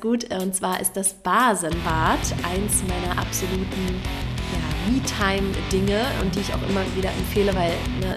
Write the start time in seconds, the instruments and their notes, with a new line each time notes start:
0.40 closed hi-hat
0.72 closed hi-hat
1.06 closed hi-hat
1.40 closed hi-hat
1.71 picked electric bass E1, distorted electric guitar E2 B2 E3, kick, open hi-hat
1.89 picked electric bass E1, distorted electric guitar E2 B2, kick
2.06 picked electric bass G1, distorted electric guitar G2 D3 G3, kick, open hi-hat
2.23 picked electric bass E1, distorted electric guitar E2 B2, kick
2.38 picked electric bass E1, distorted electric guitar E2 B2 E3, snare, open hi-hat
2.56 picked electric bass E1, distorted electric guitar E2 B2, kick
2.72 picked electric bass E1, distorted electric guitar E2 B2, kick, open hi-hat
2.88 picked electric bass G1, distorted electric guitar G2 D3 G3, kick
3.05 picked electric bass E1, distorted electric guitar E2 B2, kick, open hi-hat
3.21 picked electric bass A1, distorted electric guitar A2 E3 A3, kick
3.39 open hi-hat
3.55 picked electric bass E1, distorted electric guitar E2 B2, kick
3.71 picked electric bass E1, distorted electric guitar E2 B2 E3, snare, open hi-hat
3.88 picked electric bass E1, distorted electric guitar E2 B2, kick
4.05 picked electric bass F#1, distorted electric guitar F#2 C#3 F#3, kick, open hi-hat
4.21 picked electric bass E1, distorted electric guitar E2 B2, kick
4.38 picked electric bass E1, distorted electric guitar E2 B2 E3, kick, crash
4.54 picked electric bass E1, distorted electric guitar E2 B2, kick
4.70 picked electric bass G1, distorted electric guitar G2 D3 G3, kick, open hi-hat
4.88 picked electric bass E1, distorted electric guitar E2 B2, kick
5.03 picked electric bass E1, distorted electric guitar E2 B2 E3, snare, open hi-hat
5.21 picked electric bass E1, distorted electric guitar E2 B2, kick
5.38 picked electric bass E1, distorted electric guitar E2 B2, kick, open hi-hat
5.54 picked electric bass G1, distorted electric guitar G2 D3 G3, kick
5.71 picked electric bass E1, distorted electric guitar E2 B2, kick, open hi-hat
5.87 picked electric bass A1, distorted electric guitar A2 E3 A3, kick
6.04 open hi-hat
6.20 picked electric bass E1, distorted electric guitar E2 B2, kick
6.36 picked electric bass E1, distorted electric guitar E2 B2 E3, snare, open hi-hat
6.53 picked electric bass E1, distorted electric guitar E2 B2, kick
6.69 picked electric bass F#1, distorted electric guitar F#2 C#3 F#3, snare
6.86 picked electric bass E1, distorted electric guitar E2 B2, snare
7.02 picked electric bass E1, distorted electric guitar E2 B2 E3, kick, crash
7.19 picked electric bass E1, distorted electric guitar E2 B2, kick
7.36 picked electric bass G1, distorted electric guitar G2 D3 G3, kick, open hi-hat
7.52 picked electric bass E1, distorted electric guitar E2 B2, kick
7.69 picked electric bass E1, distorted electric guitar E2 B2 E3, snare, open hi-hat
7.85 picked electric bass E1, distorted electric guitar E2 B2, kick
8.02 picked electric bass E1, distorted electric guitar E2 B2, kick, open hi-hat